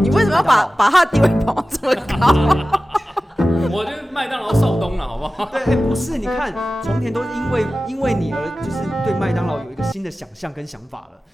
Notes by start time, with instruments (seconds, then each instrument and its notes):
0.00 grand piano G1 G2 D3 G3 B3 G4, double bass G1
1.13 double bass A1, grand piano A1 A2 E3 A3 C#4 A4
1.98 double bass C2
2.05 grand piano B1
2.12 grand piano C2
2.19 grand piano C#2
2.26 grand piano D2 D3 F#3 A3 D4 A4, double bass D2
3.38 grand piano E2 E3 F#3 B3 E4 G#4, double bass E2
4.51 double bass A1, grand piano A1 A2 E3 A3 C#4 A4
5.66 double bass E1, grand piano E1 E2 E3 A3 C#4 A4
6.25 bandoneon B3
6.54 bandoneon A3
6.84 double bass A1, grand piano A1 A2 E3 A3 C4 G4, bandoneon E4
7.14 bandoneon D4
7.43 double bass E1, grand piano E1 E2 E3 A3 C4 G4
7.72 bandoneon C4
8.02 double bass A1, grand piano A1 A2 E3 A3 C4 G4, bandoneon C4
8.31 bandoneon D4
8.55 bandoneon E4
8.60 double bass E1, grand piano E1 E2 E3 A3 C4 G4, bandoneon D4
8.72 bandoneon C4
8.82 bandoneon D4
8.90 double bass G1, bandoneon C4
8.98 grand piano F#1
9.05 grand piano G1
9.12 grand piano G#1
9.19 grand piano A1 A2 F3 A3 C4 A4, double bass A1, bandoneon B3
9.48 bandoneon A3
9.77 double bass A1, grand piano A1 A2 F3 A3 C4 A4, bandoneon C4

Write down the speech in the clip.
你为什么要把把他的地位捧到这么高？我就是麦当劳少东了，好不好？对，哎、不是，你看从田都是因为因为你而就是对麦当劳有一个新的想象跟想法了。